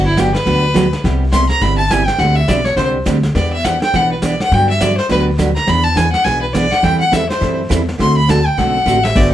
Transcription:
Already playing: upright bass G1
0.06 fiddle E4
0.17 steel-string acoustic guitar D3 F#3 B3 D4 G4, fiddle G4, kick, snare, hi-hat pedal
0.35 fiddle B4, snare
0.45 upright bass D2, steel-string acoustic guitar D3 F#3 B3 D4 G4, brush sweep, kick, snare
0.74 steel-string acoustic guitar D3 F#3 B3 D4 G4, kick, snare, hi-hat pedal
0.93 snare
1.04 upright bass C2, steel-string acoustic guitar C3 G3 B3 E4 G4, brush sweep, kick, snare
1.32 steel-string acoustic guitar C3 G3 B3 E4 G4, fiddle C6, kick, snare, hi-hat pedal
1.49 fiddle A#5, snare
1.61 upright bass G1, steel-string acoustic guitar C3 G3 B3 E4 G4, fiddle B5, brush sweep, kick, snare
1.78 fiddle A5
1.90 steel-string acoustic guitar C3 G3 B3 E4 G4, fiddle G#5, kick, snare, hi-hat pedal
2.06 fiddle G5, snare
2.18 upright bass D2, steel-string acoustic guitar D3 G3 C4 D4 G4, fiddle F#5, brush sweep, kick, snare
2.36 fiddle E5
2.48 upright bass B1, steel-string acoustic guitar D3 G3 C4 D4 G4, fiddle D5, kick, snare, hi-hat pedal
2.65 fiddle C#5, snare
2.76 upright bass C2, steel-string acoustic guitar D3 G3 C4 D4 G4, fiddle C5, brush sweep, kick, snare
3.05 upright bass D2, steel-string acoustic guitar D3 G3 C4 D4 G4, kick, snare, hi-hat pedal
3.23 snare
3.35 upright bass E2, steel-string acoustic guitar E3 B3 D4 G4, fiddle D5, brush sweep, kick, snare
3.53 fiddle E5
3.65 steel-string acoustic guitar E3 B3 D4 G4, fiddle F#5, kick, snare, hi-hat pedal
3.82 fiddle G5, snare
3.93 upright bass B1, steel-string acoustic guitar E3 B3 D4 G4, fiddle F#5, brush sweep, kick, snare
4.12 fiddle B4
4.22 steel-string acoustic guitar E3 B3 D4 G4, fiddle D5, kick, snare, hi-hat pedal
4.40 fiddle F#5, snare
4.52 upright bass G2, steel-string acoustic guitar D3 F#3 B3 D4 G4, fiddle G5, brush sweep, kick, snare
4.70 fiddle E5
4.80 steel-string acoustic guitar D3 F#3 B3 D4 G4, fiddle D5, kick, snare, hi-hat pedal
4.97 fiddle C5, snare
5.09 upright bass D2, steel-string acoustic guitar D3 F#3 B3 D4 G4, fiddle B4, brush sweep, kick, snare
5.38 steel-string acoustic guitar D3 F#3 B3 D4 G4, kick, snare, hi-hat pedal
5.55 fiddle A#5, snare
5.67 upright bass E2, steel-string acoustic guitar E3 B3 D4 G#4, fiddle B5, brush sweep, kick, snare
5.84 fiddle A5
5.95 steel-string acoustic guitar E3 B3 D4 G#4, fiddle G#5, kick, snare, hi-hat pedal
6.12 fiddle F#5, snare
6.24 upright bass B1, steel-string acoustic guitar E3 B3 D4 G#4, fiddle G#5, brush sweep, kick, snare
6.42 fiddle B4
6.53 steel-string acoustic guitar E3 B3 D4 G#4, fiddle D5, kick, snare, hi-hat pedal
6.71 fiddle F#5, snare
6.82 upright bass E2, steel-string acoustic guitar E3 G3 C4 E4 A4, fiddle G5, brush sweep, kick, snare
7.00 fiddle F#5
7.11 steel-string acoustic guitar E3 G3 C4 E4 A4, fiddle E5, kick, snare, hi-hat pedal
7.29 fiddle C5, snare
7.40 upright bass F#2, steel-string acoustic guitar E3 G3 C4 E4 A4, brush sweep, kick, snare
7.69 upright bass E2, steel-string acoustic guitar E3 G3 C4 E4 A4, kick, snare, hi-hat pedal
7.88 snare
7.98 upright bass D2, steel-string acoustic guitar D3 A3 C4 F#4 A4, fiddle C6, brush sweep, kick, snare
8.17 fiddle B5
8.28 steel-string acoustic guitar D3 A3 C4 F#4 A4, fiddle A5, kick, snare, hi-hat pedal
8.46 fiddle G5
8.57 upright bass B1, steel-string acoustic guitar D3 A3 C4 F#4 A4, fiddle F#5, brush sweep, kick, snare
8.86 upright bass A1, steel-string acoustic guitar D3 A3 C4 F#4 A4, hi-hat pedal
9.03 fiddle E5, snare
9.15 upright bass G1, steel-string acoustic guitar D3 F#3 B3 D4 G4, fiddle D5, brush sweep, kick, snare, crash

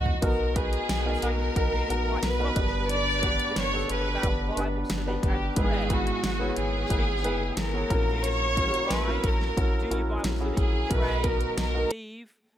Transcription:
Already playing: analog synth bass C#2, upright piano E3 B3 D#4, violin section F#4
0.06 floor tom
0.22 analog synth bass B1, upright piano B3 D#4 F#4 A#4, violin section A#4, kick, closed hi-hat
0.55 upright piano B3 D#4 F#4 B4, violin section G#4, kick, closed hi-hat
0.73 closed hi-hat
0.89 analog synth bass B1, snare, closed hi-hat
1.05 upright piano B3 D#4 F#4 A#4
1.22 analog synth bass B1, violin section A#4, closed hi-hat
1.56 analog synth bass B1, upright piano B3 D#4 F#4 A#4, kick, closed hi-hat
1.89 analog synth bass A#1, upright piano B3 D#4 F#4 A#4, closed hi-hat
2.23 analog synth bass B1, violin section B4, snare, closed hi-hat
2.39 upright piano B3 D#4 F#4 A#4
2.56 analog synth bass G1, upright piano G2 D3 B3 D4 G4 B4, kick, closed hi-hat
2.89 violin section D5, closed hi-hat
3.22 upright piano B3 D4 G4 B4, kick, closed hi-hat
3.40 closed hi-hat
3.56 analog synth bass G1, violin section C#5, snare, closed hi-hat
3.73 upright piano B3 D4 G4 A4
3.89 analog synth bass G1, violin section B4, closed hi-hat
4.23 analog synth bass G1, upright piano B3 D4 G4 B4, kick, closed hi-hat
4.57 analog synth bass G1, upright piano B3 D4 G4 B4, closed hi-hat
4.90 analog synth bass G1, snare, closed hi-hat
5.06 upright piano B3 D4 G4 B4
5.23 analog synth bass G1, violin section G4, kick, closed hi-hat
5.56 analog synth bass G#1, upright piano G#2 G#3 B3 E4 G#4 B4, violin section G#4, kick, closed hi-hat
5.90 upright piano B3 E4 G#4 B4, violin section F#4, kick, closed hi-hat
6.07 closed hi-hat
6.24 analog synth bass G#1, snare, closed hi-hat
6.40 upright piano B3 E4 G#4 C#5
6.56 analog synth bass G#1, violin section G#4, closed hi-hat
6.90 analog synth bass G#1, upright piano B3 E4 G#4 B4, kick, closed hi-hat
7.23 analog synth bass F#1, upright piano B3 E4 G#4 B4, closed hi-hat
7.57 analog synth bass G#1, violin section A#4, snare, closed hi-hat
7.73 upright piano B3 E4 G#4 C#5
7.90 analog synth bass A#1, upright piano A#2 A#3 C#4 E4 F#4 A#4, kick, closed hi-hat
8.24 violin section C#5, closed hi-hat
8.56 upright piano C#4 E4 F#4 A#4, kick, closed hi-hat
8.74 closed hi-hat
8.90 analog synth bass A#1, violin section B4, snare, closed hi-hat
9.06 upright piano C#4 E4 F#4 A#4
9.24 analog synth bass A#1, violin section A#4, kick, closed hi-hat
9.41 snare
9.56 analog synth bass A#1, upright piano C#4 E4 F#4 A#4, kick, closed hi-hat
9.90 analog synth bass A#1, upright piano C#4 E4 F#4 A#4, closed hi-hat
10.24 analog synth bass A#1, snare, closed hi-hat
10.40 upright piano C#4 E4 F#4 G#4
10.57 analog synth bass A#1, violin section G#4, kick, closed hi-hat
10.90 analog synth bass B1, upright piano B2 F#3 B3 D#4 F#4 A#4, violin section B4, kick, closed hi-hat
11.23 upright piano B3 D#4 F#4 A#4, violin section A#4, kick, closed hi-hat
11.41 closed hi-hat
11.57 analog synth bass B1, violin section A#4, snare, closed hi-hat
11.74 upright piano B3 D#4 F#4 A#4

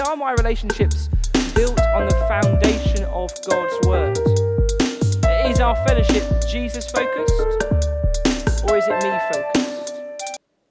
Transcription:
0.05 closed hi-hat
0.37 808-style bass D1, closed hi-hat
0.59 808-style bass F1
0.70 808-style bass D1, cross-stick, closed hi-hat
0.81 808-style bass D2
0.91 closed hi-hat
1.13 808-style bass D1
1.24 closed hi-hat
1.34 snare, closed hi-hat
1.42 closed hi-hat
1.49 closed hi-hat
1.56 808-style bass D1, cross-stick, open hi-hat
1.67 closed hi-hat
1.77 808-style bass A1, grand piano E5, closed hi-hat
1.99 808-style bass E2, grand piano C5
2.10 808-style bass A1, closed hi-hat
2.21 grand piano E5
2.32 808-style bass A2
2.42 808-style bass A2, grand piano D5, closed hi-hat
2.53 808-style bass C2
2.64 snare, closed hi-hat
2.86 808-style bass A1
2.96 closed hi-hat
3.07 808-style bass G1
3.18 808-style bass A1
3.29 closed hi-hat
3.36 closed hi-hat
3.43 closed hi-hat
3.50 grand piano C5, closed hi-hat
3.71 grand piano A#4
3.83 808-style bass D2, closed hi-hat
3.93 grand piano G4
4.04 808-style bass A#2
4.15 808-style bass D2, grand piano A#4, closed hi-hat
4.26 808-style bass G2
4.37 closed hi-hat
4.58 808-style bass G1
4.69 closed hi-hat
4.80 snare, closed hi-hat
5.01 808-style bass G2, open hi-hat
5.12 closed hi-hat
5.23 808-style bass A1, grand piano E5, closed hi-hat
5.44 808-style bass C2, grand piano C5
5.55 808-style bass A1, closed hi-hat
5.66 grand piano E5
5.77 808-style bass A2
5.88 808-style bass A1, grand piano D5, closed hi-hat
5.98 808-style bass A1
6.09 snare, closed hi-hat
6.20 808-style bass G1
6.31 808-style bass A1
6.42 closed hi-hat
6.63 808-style bass A#1
6.74 closed hi-hat
6.81 closed hi-hat
6.88 closed hi-hat
6.96 grand piano C5, closed hi-hat
7.18 grand piano A#4
7.28 808-style bass D1, closed hi-hat
7.39 grand piano A4
7.50 808-style bass F1
7.60 808-style bass D1, grand piano D5, cross-stick, closed hi-hat
7.71 808-style bass D2
7.82 closed hi-hat
8.04 808-style bass D1
8.14 closed hi-hat
8.25 snare, closed hi-hat
8.32 closed hi-hat
8.40 closed hi-hat
8.47 808-style bass A1, cross-stick, open hi-hat
8.58 closed hi-hat
8.68 grand piano E5, closed hi-hat
8.90 grand piano C5, flute A5
9.01 closed hi-hat
9.11 grand piano E5
9.33 grand piano D5, closed hi-hat
9.55 snare, closed hi-hat
9.87 closed hi-hat
10.19 flute G5, closed hi-hat
10.27 closed hi-hat

